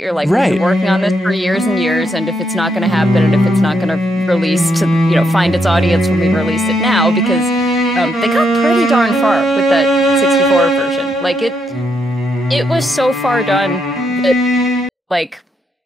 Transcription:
0.08 1.52 F#3 soft
1.55 2.01 B3 soft
2.01 2.86 A3 soft
2.85 3.66 B2 soft
2.85 3.70 G3 soft
3.70 4.54 F#3 soft
4.57 5.44 E3 soft
5.43 6.29 F#2 soft
5.43 6.33 F#3 medium
6.32 7.25 A3 medium
7.25 8.17 B3 medium
8.16 9.10 A#3 medium
9.12 11.73 C#4 medium
11.74 12.82 B2 soft
12.82 13.95 D3 soft
13.96 14.89 B3 medium

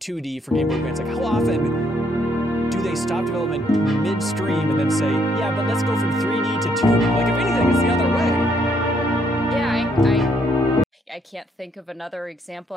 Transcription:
0.50 3.65 D#2 soft
0.50 3.64 G3 soft
0.50 3.64 F4 soft
1.32 3.69 A#2 soft
3.68 6.78 G#2 soft
3.68 6.82 G#2 soft
3.68 6.78 C4 soft
3.68 9.93 A#4 soft
4.48 6.82 D#3 soft
6.82 9.94 A#1 soft
6.82 9.94 A#2 soft
6.82 9.94 D4 soft
7.60 9.98 F2 soft
9.97 10.84 C2 soft
9.97 10.84 C3 soft
9.97 10.84 D#4 soft
9.97 10.84 G4 soft
10.77 10.84 G2 soft

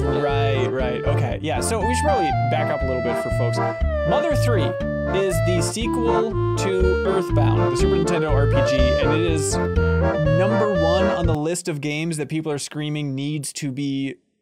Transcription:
0.03 0.17 F3 medium
0.03 0.18 A3 medium
0.03 0.18 D4 medium
0.03 0.18 F4 medium
0.03 0.57 A4 loud
0.29 0.59 A1 medium
0.54 0.68 F3 medium
0.54 0.68 A3 medium
0.54 0.69 D4 soft
0.54 0.69 F4 medium
0.54 0.80 G4 medium
0.79 0.94 D2 medium
0.79 1.28 A4 medium
1.03 1.28 A2 medium
1.03 1.18 F3 medium
1.03 1.19 A3 medium
1.03 1.19 D4 medium
1.03 1.19 F4 medium
1.30 1.53 G2 medium
1.54 1.78 F2 medium
1.54 1.69 F3 medium
1.54 1.69 A3 medium
1.54 1.69 D4 medium
1.54 1.70 F4 medium
1.80 2.11 E2 loud
1.80 2.05 A5 loud
2.04 2.19 G3 medium
2.04 2.19 A#3 medium
2.04 2.19 E4 medium
2.04 2.20 G4 medium
2.04 2.34 G5 loud
2.29 2.60 A#2 medium
2.29 2.58 F5 medium
2.56 2.70 G3 medium
2.56 2.70 A#3 medium
2.56 2.71 E4 medium
2.56 2.71 G4 medium
2.56 3.82 E5 medium
2.81 3.11 E2 medium
3.05 3.20 G3 medium
3.05 3.20 A#3 medium
3.05 3.20 E4 medium
3.05 3.21 G4 medium
3.31 3.61 A#2 medium
3.55 3.70 G3 medium
3.55 3.70 A#3 medium
3.55 3.70 E4 medium
3.55 3.71 G4 medium
3.81 4.11 D2 medium
3.81 4.60 D5 loud
4.05 4.20 F3 medium
4.05 4.20 A3 medium
4.05 4.21 D4 medium
4.05 4.21 F4 medium
4.31 4.61 A1 medium
4.54 4.69 F3 medium
4.54 4.70 A3 medium
4.54 4.70 D4 medium
4.54 4.70 F4 medium
4.58 4.84 C#5 medium
4.80 5.11 D2 loud
4.80 5.33 D5 medium
5.04 5.19 F3 medium
5.04 5.20 A3 medium
5.04 5.20 D4 medium
5.04 5.20 F4 medium
5.31 5.61 A1 medium
5.31 5.56 E5 medium
5.55 5.69 F3 medium
5.55 5.69 A3 medium
5.55 5.70 D4 medium
5.55 5.70 F4 medium
5.81 6.10 D2 medium
5.81 6.10 E4 medium
6.05 6.19 F3 medium
6.05 6.20 A3 medium
6.05 6.20 D4 medium
6.05 6.20 F4 medium
6.05 6.24 F4 medium
6.05 6.20 A4 medium
6.22 6.34 G4 medium
6.31 6.60 A1 medium
6.31 6.56 F4 loud
6.55 6.69 F3 medium
6.55 6.69 A3 medium
6.55 6.69 D4 medium
6.55 6.69 F4 medium
6.55 6.70 A4 medium
6.59 6.71 A4 medium
6.70 6.81 A#4 medium
6.80 7.10 D2 loud
6.80 7.07 A#4 loud
7.04 7.18 F3 medium
7.04 7.18 A3 medium
7.04 7.19 D4 medium
7.04 7.19 F4 medium
7.04 7.21 G4 loud
7.04 7.19 A4 medium
7.19 7.32 F4 medium
7.29 7.59 A1 medium
7.29 7.56 E4 medium
7.54 7.68 F3 medium
7.54 7.68 A3 medium
7.54 7.68 D4 medium
7.54 7.68 F4 medium
7.54 7.81 F4 loud
7.54 7.68 A4 medium
7.79 8.09 D2 loud
7.79 8.04 G4 loud
8.03 8.17 F3 medium
8.03 8.18 A3 medium
8.03 8.18 D4 medium
8.03 8.18 F4 medium
8.03 8.18 A4 loud
8.03 8.18 A4 medium
8.16 8.30 A#4 medium
8.28 8.58 A1 medium
8.28 8.55 A4 loud
8.53 8.67 F3 medium
8.53 8.67 A3 medium
8.53 8.67 D4 medium
8.53 8.67 F4 medium
8.53 8.67 A4 medium
8.53 8.67 C#5 loud
8.65 8.78 D5 loud
8.78 8.93 D2 loud
8.78 9.04 D5 loud
9.01 9.24 A2 medium
9.01 9.15 F3 medium
9.01 9.16 A3 medium
9.01 9.16 D4 medium
9.01 9.16 F4 medium
9.01 9.16 A4 medium
9.01 9.17 A#4 loud
9.16 9.30 A4 medium
9.28 9.50 G2 medium
9.28 9.51 G4 loud
9.51 9.73 F2 medium
9.51 9.65 F3 medium
9.51 9.65 A3 medium
9.51 9.65 D4 medium
9.51 9.65 F4 medium
9.51 9.74 A4 medium
9.51 9.66 A4 medium
9.76 10.05 E2 loud
9.76 10.03 A#4 loud
10.00 10.14 G3 medium
10.00 10.15 A#3 medium
10.00 10.15 E4 medium
10.00 10.15 G4 medium
10.00 10.15 A#4 medium
10.00 10.13 C#5 loud
10.14 10.25 D5 medium
10.25 10.55 A#2 medium
10.25 10.52 C#5 loud
10.49 10.63 G3 medium
10.49 10.63 A#3 medium
10.49 10.63 E4 medium
10.49 10.64 G4 medium
10.49 10.64 A#4 medium
10.49 10.67 D5 loud
10.65 10.77 C#5 loud
10.75 11.04 E2 medium
10.75 11.01 D5 loud
10.98 11.12 G3 medium
10.98 11.13 A#3 medium
10.98 11.13 E4 medium
10.98 11.13 G4 medium
10.98 11.13 A#4 medium
10.98 11.17 C#5 loud
11.17 11.26 C#5 medium
11.24 11.35 A#2 medium
11.24 11.35 A#4 medium

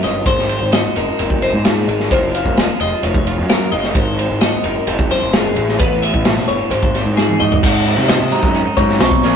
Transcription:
0.00 0.25 G1 medium
0.00 0.26 F#2 medium
0.00 2.12 F#3 medium
0.00 0.49 C4 medium
0.00 0.24 F4 medium
0.00 0.29 A#4 medium
0.00 0.26 D#5 medium
0.00 snare soft
0.00 ride medium
0.26 0.58 G#1 medium
0.26 1.65 G#2 medium
0.26 0.72 C5 medium
0.26 kick medium
0.26 ride medium
0.38 snare soft
0.49 1.19 C4 soft
0.49 ride medium
0.61 0.83 G#1 medium
0.72 2.13 F#4 medium
0.72 0.96 D#5 medium
0.72 snare medium
0.72 ride medium
0.96 1.07 F#1 medium
0.96 1.42 D#4 medium
0.96 1.42 A#4 medium
0.96 ride medium
1.19 1.55 F#1 medium
1.19 2.12 C4 medium
1.19 ride medium
1.30 kick medium
1.42 2.09 D#4 medium
1.42 1.66 C5 medium
1.42 ride medium
1.54 1.86 G#2 medium
1.65 1.88 A#2 medium
1.65 2.12 G#4 medium
1.65 snare loud
1.65 ride medium
1.88 2.09 G#1 medium
1.88 2.11 G#2 medium
1.88 ride medium
2.00 snare soft
2.11 2.43 F#1 medium
2.11 5.80 F#3 medium
2.11 2.35 C4 medium
2.11 2.80 F4 medium
2.11 2.58 A#4 medium
2.11 2.35 C5 medium
2.11 kick medium
2.11 ride medium
2.35 3.04 C4 medium
2.35 2.80 F5 medium
2.35 ride medium
2.45 2.67 F#1 medium
2.45 kick medium
2.57 3.49 G#4 medium
2.57 snare medium
2.57 ride medium
2.80 2.91 F1 medium
2.80 3.26 F4 medium
2.80 3.03 D#5 medium
2.80 ride medium
3.03 3.40 F1 medium
3.03 3.49 C#5 medium
3.03 ride medium
3.14 kick medium
3.27 3.72 F4 medium
3.27 ride medium
3.38 3.70 F#2 medium
3.50 3.72 A#4 medium
3.50 3.93 A#4 medium
3.50 snare medium
3.50 ride medium
3.72 3.94 F#1 medium
3.72 3.93 F4 medium
3.72 3.96 D#5 medium
3.72 ride medium
3.84 snare soft
3.95 4.27 G#1 medium
3.95 5.10 G#2 medium
3.95 4.41 C5 medium
3.95 kick loud
3.95 ride medium
4.19 4.87 C4 medium
4.19 ride medium
4.30 4.52 G#1 medium
4.41 5.57 F#4 medium
4.41 4.64 D#5 medium
4.41 snare loud
4.41 ride medium
4.64 4.75 F#1 medium
4.64 5.54 D#4 medium
4.64 5.10 A#4 medium
4.64 ride medium
4.87 5.09 F#1 loud
4.87 5.54 C4 medium
4.87 ride medium
4.99 kick medium
5.10 5.33 F#2 medium
5.10 5.34 C5 medium
5.10 snare soft
5.10 ride medium
5.22 5.54 F#1 medium
5.33 5.56 G#2 medium
5.33 5.78 G#4 medium
5.33 snare loud
5.33 ride medium
5.55 5.77 A1 medium
5.55 6.25 A2 medium
5.55 ride medium
5.69 snare soft
5.79 6.12 A1 medium
5.79 6.72 B3 medium
5.79 6.02 B4 medium
5.79 kick loud
5.79 ride medium
6.02 6.69 G#4 medium
6.02 6.47 E5 medium
6.02 ride medium
6.14 6.36 A1 medium
6.14 kick medium
6.25 6.49 B2 medium
6.25 snare loud
6.25 ride medium
6.37 snare soft
6.48 6.59 G1 medium
6.48 6.70 A2 medium
6.48 6.71 C#5 medium
6.48 ride medium
6.70 7.07 G#1 loud
6.70 7.60 G#2 medium
6.70 7.17 C5 loud
6.70 ride medium
6.83 kick medium
6.95 7.61 C4 medium
6.95 snare soft
6.95 ride medium
7.05 7.38 G#2 medium
7.17 7.66 F#4 medium
7.17 7.40 G#4 medium
7.17 snare medium
7.29 high tom medium
7.40 7.61 G#2 medium
7.40 7.61 D#4 medium
7.40 7.63 D#5 medium
7.40 mid tom medium
7.52 floor tom medium
7.63 7.95 G#2 medium
7.63 8.77 G#2 medium
7.63 8.09 C4 medium
7.63 8.54 D#4 medium
7.63 8.08 F#5 medium
7.63 kick loud
7.63 crash loud
7.67 9.25 F#4 medium
7.86 8.16 D#3 medium
7.86 8.16 F#3 medium
7.86 8.16 C4 medium
7.86 8.16 D#4 medium
7.86 closed hi-hat medium
7.98 8.19 C3 medium
7.98 snare soft
8.08 9.21 C4 medium
8.08 8.54 D#5 medium
8.08 snare loud
8.08 closed hi-hat medium
8.20 8.31 C3 medium
8.31 8.62 D#3 medium
8.31 8.62 F#3 medium
8.31 9.27 G#3 medium
8.31 8.62 C4 medium
8.31 8.62 D#4 medium
8.31 9.03 A#5 medium
8.31 closed hi-hat medium
8.43 8.64 F#2 medium
8.43 kick medium
8.55 8.65 C#4 medium
8.55 closed hi-hat medium
8.65 9.23 D#4 medium
8.77 9.00 F#2 medium
8.77 8.99 G#2 medium
8.77 9.08 D#3 medium
8.77 9.08 F#3 medium
8.77 9.07 C4 medium
8.77 9.07 D#4 medium
8.77 9.00 C#5 medium
8.77 kick medium
8.77 closed hi-hat medium
8.89 snare soft
9.00 9.24 B1 medium
9.00 9.23 G#2 medium
9.00 9.36 C4 medium
9.00 9.36 C#6 loud
9.00 snare loud
9.00 closed hi-hat loud
9.11 kick medium
9.23 9.34 A#1 medium
9.23 9.36 A#2 medium
9.23 9.36 F3 medium
9.23 9.36 A#3 medium
9.23 9.36 C#4 medium
9.23 9.36 F4 medium
9.23 9.36 G#4 medium
9.23 snare soft
9.23 closed hi-hat medium

